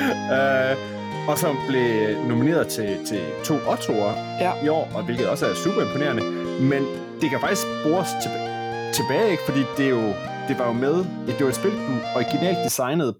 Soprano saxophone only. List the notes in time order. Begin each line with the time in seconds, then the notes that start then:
0.10 G#5
0.37 D5
0.48 D#5
0.61 C5
0.91 C5
0.98 A#4
3.15 C5
3.40 D5
3.67 D#5
3.92 F5
4.16 F5
5.18 C5
5.43 D5
6.20 D5
6.36 D5
6.44 C5
7.22 A#4
7.47 D5
7.97 G5
8.21 F5
8.46 G5
8.73 G#5
8.98 A#5
9.23 C5
9.49 D5
9.75 D#5
10.27 G5
11.28 C5
11.52 D5
11.78 D#5
12.03 F5
12.28 F5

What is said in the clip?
uh, og som blev nomineret til, til to Ottoer ja. i år, og hvilket også er super imponerende. Men det kan faktisk spores tilbage, tilbage ikke? fordi det er jo det var jo med, det var et spil, du originalt designede